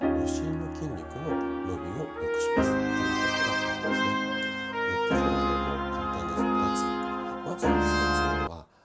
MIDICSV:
0, 0, Header, 1, 3, 480
1, 0, Start_track
1, 0, Key_signature, -4, "major"
1, 0, Tempo, 845070
1, 22, Time_signature, 6, 3, 24, 8
1, 4812, End_track
2, 0, Start_track
2, 0, Title_t, "Horn section"
2, 0, Program_c, 0, 61
2, 509, Note_on_c, 0, 58, 56
2, 511, Note_on_c, 0, 67, 73
2, 512, Note_on_c, 0, 61, 61
2, 966, Note_off_c, 0, 67, 0
2, 988, Note_on_c, 0, 68, 68
2, 1205, Note_off_c, 0, 58, 0
2, 1206, Note_off_c, 0, 61, 0
2, 1222, Note_on_c, 0, 70, 95
2, 1226, Note_off_c, 0, 68, 0
2, 1463, Note_off_c, 0, 70, 0
2, 1470, Note_on_c, 0, 67, 104
2, 1472, Note_on_c, 0, 63, 99
2, 1473, Note_on_c, 0, 72, 127
2, 2165, Note_off_c, 0, 67, 0
2, 2166, Note_off_c, 0, 63, 0
2, 2189, Note_off_c, 0, 72, 0
2, 2199, Note_on_c, 0, 72, 106
2, 2416, Note_off_c, 0, 72, 0
2, 2435, Note_on_c, 0, 72, 99
2, 2654, Note_off_c, 0, 72, 0
2, 2678, Note_on_c, 0, 70, 101
2, 2912, Note_off_c, 0, 70, 0
2, 2912, Note_on_c, 0, 60, 93
2, 2914, Note_on_c, 0, 65, 92
2, 2919, Note_on_c, 0, 68, 114
2, 3240, Note_off_c, 0, 68, 0
2, 3403, Note_on_c, 0, 68, 85
2, 3605, Note_off_c, 0, 60, 0
2, 3606, Note_off_c, 0, 65, 0
2, 3618, Note_off_c, 0, 68, 0
2, 3631, Note_on_c, 0, 60, 77
2, 3632, Note_on_c, 0, 65, 80
2, 3638, Note_on_c, 0, 68, 105
2, 4148, Note_off_c, 0, 68, 0
2, 4324, Note_off_c, 0, 60, 0
2, 4325, Note_off_c, 0, 65, 0
2, 4351, Note_on_c, 0, 68, 89
2, 4354, Note_on_c, 0, 65, 102
2, 4360, Note_on_c, 0, 72, 127
2, 4809, Note_off_c, 0, 72, 0
2, 4812, Note_off_c, 0, 65, 0
2, 4812, Note_off_c, 0, 68, 0
2, 4812, End_track
3, 0, Start_track
3, 0, Title_t, "Grand piano"
3, 0, Program_c, 1, 0
3, 0, Control_c, 1, 64, 127
3, 6, Note_on_c, 1, 61, 84
3, 9, Note_on_c, 1, 65, 69
3, 14, Note_on_c, 1, 39, 69
3, 14, Note_on_c, 1, 51, 65
3, 16, Note_on_c, 1, 67, 71
3, 18, Note_on_c, 1, 75, 85
3, 29, Control_c, 1, 64, 0
3, 132, Control_c, 1, 64, 127
3, 552, Note_off_c, 1, 61, 0
3, 554, Note_off_c, 1, 65, 0
3, 557, Note_off_c, 1, 67, 0
3, 558, Note_off_c, 1, 75, 0
3, 730, Note_on_c, 1, 61, 61
3, 734, Note_on_c, 1, 65, 58
3, 740, Note_on_c, 1, 79, 57
3, 742, Note_on_c, 1, 70, 75
3, 1275, Note_off_c, 1, 61, 0
3, 1277, Note_off_c, 1, 65, 0
3, 1280, Note_off_c, 1, 79, 0
3, 1281, Note_off_c, 1, 70, 0
3, 1438, Note_off_c, 1, 39, 0
3, 1438, Note_off_c, 1, 51, 0
3, 1454, Note_on_c, 1, 56, 80
3, 1458, Note_on_c, 1, 60, 85
3, 1460, Note_on_c, 1, 44, 72
3, 1462, Note_on_c, 1, 32, 71
3, 1463, Note_on_c, 1, 63, 71
3, 1464, Note_on_c, 1, 67, 82
3, 1471, Note_on_c, 1, 72, 86
3, 1472, Control_c, 1, 64, 0
3, 1572, Control_c, 1, 64, 127
3, 1997, Note_off_c, 1, 56, 0
3, 1999, Note_off_c, 1, 60, 0
3, 2001, Note_off_c, 1, 63, 0
3, 2002, Note_off_c, 1, 67, 0
3, 2005, Note_off_c, 1, 72, 0
3, 2176, Note_on_c, 1, 56, 62
3, 2180, Note_on_c, 1, 58, 51
3, 2183, Note_on_c, 1, 63, 63
3, 2187, Note_on_c, 1, 67, 54
3, 2192, Note_on_c, 1, 70, 73
3, 2216, Note_on_c, 1, 60, 65
3, 2220, Note_off_c, 1, 58, 0
3, 2717, Note_off_c, 1, 56, 0
3, 2721, Note_off_c, 1, 63, 0
3, 2723, Note_off_c, 1, 67, 0
3, 2725, Note_off_c, 1, 70, 0
3, 2738, Note_off_c, 1, 60, 0
3, 2880, Note_off_c, 1, 44, 0
3, 2881, Note_off_c, 1, 32, 0
3, 2896, Note_on_c, 1, 56, 78
3, 2899, Note_on_c, 1, 60, 73
3, 2901, Note_on_c, 1, 37, 74
3, 2903, Note_on_c, 1, 49, 66
3, 2906, Note_on_c, 1, 65, 81
3, 2908, Note_on_c, 1, 72, 89
3, 2912, Control_c, 1, 64, 0
3, 3012, Control_c, 1, 64, 127
3, 3438, Note_off_c, 1, 56, 0
3, 3439, Note_off_c, 1, 60, 0
3, 3442, Note_off_c, 1, 65, 0
3, 3444, Note_off_c, 1, 72, 0
3, 3614, Note_on_c, 1, 56, 68
3, 3620, Note_on_c, 1, 60, 65
3, 3623, Note_on_c, 1, 65, 59
3, 3628, Note_on_c, 1, 70, 78
3, 4156, Note_off_c, 1, 56, 0
3, 4159, Note_off_c, 1, 60, 0
3, 4160, Note_off_c, 1, 65, 0
3, 4163, Note_off_c, 1, 70, 0
3, 4319, Note_off_c, 1, 37, 0
3, 4320, Note_off_c, 1, 49, 0
3, 4329, Note_on_c, 1, 56, 99
3, 4334, Note_on_c, 1, 58, 85
3, 4337, Note_on_c, 1, 38, 76
3, 4338, Note_on_c, 1, 50, 75
3, 4339, Note_on_c, 1, 61, 65
3, 4342, Note_on_c, 1, 65, 82
3, 4344, Note_on_c, 1, 70, 100
3, 4352, Control_c, 1, 64, 0
3, 4374, Note_on_c, 1, 62, 83
3, 4378, Note_off_c, 1, 61, 0
3, 4446, Control_c, 1, 64, 127
3, 4812, Note_off_c, 1, 38, 0
3, 4812, Note_off_c, 1, 50, 0
3, 4812, Note_off_c, 1, 56, 0
3, 4812, Note_off_c, 1, 58, 0
3, 4812, Note_off_c, 1, 62, 0
3, 4812, Note_off_c, 1, 65, 0
3, 4812, Note_off_c, 1, 70, 0
3, 4812, End_track
0, 0, End_of_file